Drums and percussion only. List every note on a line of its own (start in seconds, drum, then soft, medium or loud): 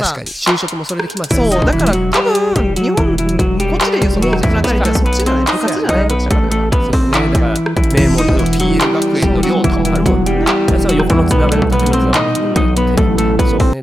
0.06 closed hi-hat medium
0.26 open hi-hat soft
0.47 clap loud
0.47 closed hi-hat medium
0.68 closed hi-hat medium
0.89 closed hi-hat medium
1.00 cross-stick medium
1.10 closed hi-hat soft
1.17 closed hi-hat medium
1.24 closed hi-hat medium
1.31 kick loud
1.31 closed hi-hat medium
1.52 closed hi-hat medium
1.62 kick medium
1.73 closed hi-hat soft
1.79 closed hi-hat medium
1.87 closed hi-hat medium
1.93 closed hi-hat medium
2.14 clap loud
2.14 closed hi-hat medium
2.35 closed hi-hat medium
2.56 kick medium
2.56 closed hi-hat medium
2.76 closed hi-hat medium
2.97 kick loud
2.97 closed hi-hat medium
3.18 closed hi-hat medium
3.29 closed hi-hat soft
3.39 kick medium
3.39 closed hi-hat medium
3.60 closed hi-hat medium
3.81 clap loud
3.81 closed hi-hat medium
4.02 kick medium
4.02 closed hi-hat medium
4.22 closed hi-hat medium
4.33 cross-stick medium
4.43 kick medium
4.43 closed hi-hat medium
4.64 kick loud
4.64 closed hi-hat medium
4.85 closed hi-hat medium
4.95 kick loud
5.06 closed hi-hat soft
5.13 closed hi-hat medium
5.20 closed hi-hat medium
5.26 closed hi-hat medium
5.47 clap loud
5.47 closed hi-hat medium
5.68 closed hi-hat medium
5.89 kick medium
5.89 closed hi-hat medium
6.10 closed hi-hat medium
6.31 kick loud
6.31 closed hi-hat medium
6.52 closed hi-hat medium
6.72 kick medium
6.72 closed hi-hat medium
6.93 kick loud
6.93 open hi-hat soft
7.14 clap loud
7.14 closed hi-hat medium
7.35 kick medium
7.35 closed hi-hat medium
7.56 closed hi-hat medium
7.66 cross-stick medium
7.77 kick medium
7.77 closed hi-hat soft
7.84 closed hi-hat medium
7.91 closed hi-hat medium
7.97 kick loud
7.97 closed hi-hat medium
7.97 crash loud
8.18 closed hi-hat medium
8.29 kick loud
8.39 closed hi-hat soft
8.46 closed hi-hat medium
8.53 closed hi-hat medium
8.60 closed hi-hat medium
8.81 clap loud
8.81 closed hi-hat medium
9.02 closed hi-hat medium
9.22 kick medium
9.22 closed hi-hat medium
9.43 closed hi-hat medium
9.64 kick loud
9.64 closed hi-hat medium
9.85 closed hi-hat medium
9.95 closed hi-hat soft
10.06 kick loud
10.06 closed hi-hat medium
10.26 closed hi-hat medium
10.47 clap loud
10.47 closed hi-hat medium
10.68 kick loud
10.68 closed hi-hat medium
10.89 closed hi-hat medium
11.00 cross-stick medium
11.10 kick medium
11.10 closed hi-hat medium
11.31 kick loud
11.31 closed hi-hat medium
11.52 closed hi-hat medium
11.62 kick loud
11.72 closed hi-hat soft
11.79 closed hi-hat medium
11.86 closed hi-hat medium
11.93 closed hi-hat medium
12.14 clap loud
12.14 closed hi-hat medium
12.35 closed hi-hat medium
12.56 kick medium
12.56 closed hi-hat medium
12.77 closed hi-hat medium
12.98 kick loud
12.98 closed hi-hat medium
13.18 closed hi-hat medium
13.39 kick loud
13.39 closed hi-hat medium
13.60 kick loud
13.60 open hi-hat soft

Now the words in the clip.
確かに。就職もそれで決まったりするもん、ね、そうだから多分日本、うん、こっちでいうそのフラタニティはそっちじゃない？部活じゃない？どちらかといえばそうね。だから名門例えば PL 学園の寮とかもあるもんな。そうそうね横のつながりも縦のつながりも含めあって、そうね。